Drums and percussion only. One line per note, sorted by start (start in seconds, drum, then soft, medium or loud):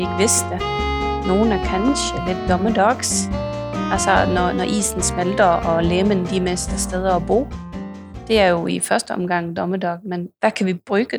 0.16 snare soft
0.37 cross-stick medium
0.37 snare soft
0.58 kick soft
0.58 snare soft
0.79 kick soft
0.79 cross-stick soft
0.79 snare soft
1.00 snare soft
1.21 snare soft
1.42 kick soft
1.42 snare soft
1.63 kick medium
1.63 cross-stick medium
1.63 snare soft
1.84 snare soft
2.05 snare soft
2.26 kick soft
2.26 cross-stick medium
2.26 snare soft
2.47 kick medium
2.47 snare soft
2.68 snare soft
2.89 cross-stick medium
2.89 snare soft
3.10 kick soft
3.10 snare soft
3.31 kick medium
3.31 snare soft
3.52 snare soft
3.73 cross-stick medium
3.73 snare soft
3.94 kick soft
3.94 snare soft
4.15 kick medium
4.15 cross-stick medium
4.15 snare soft
4.36 snare soft
4.57 snare soft
4.78 kick soft
4.78 snare soft
4.99 kick medium
4.99 cross-stick medium
4.99 snare soft
5.20 snare soft
5.41 snare soft
5.62 kick soft
5.62 cross-stick medium
5.62 snare soft
5.83 kick soft
5.83 snare soft
6.04 snare soft
6.25 cross-stick medium
6.25 snare soft
6.46 kick soft
6.46 snare soft
6.67 kick medium
6.67 snare soft
6.88 snare soft
7.09 cross-stick medium
7.09 snare soft
7.30 kick soft
7.30 snare soft
7.51 kick medium
7.51 cross-stick medium
7.51 snare soft
7.72 snare soft
7.93 snare soft
8.14 kick soft
8.14 snare soft
8.35 kick medium
8.35 cross-stick soft
8.35 snare soft
8.56 snare soft
8.77 snare soft
8.98 kick soft
8.98 cross-stick soft
8.98 snare soft
9.19 kick soft
9.19 snare soft
9.40 snare soft
9.61 cross-stick soft
9.61 snare soft
9.82 kick soft
9.82 snare soft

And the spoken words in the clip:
ikke visste. Noen er kanskje litt dommedags. Altså når, når isen smelter og lemen de mister steder å bo. det er jo i første omgang dommedag, men hva kan vi bruke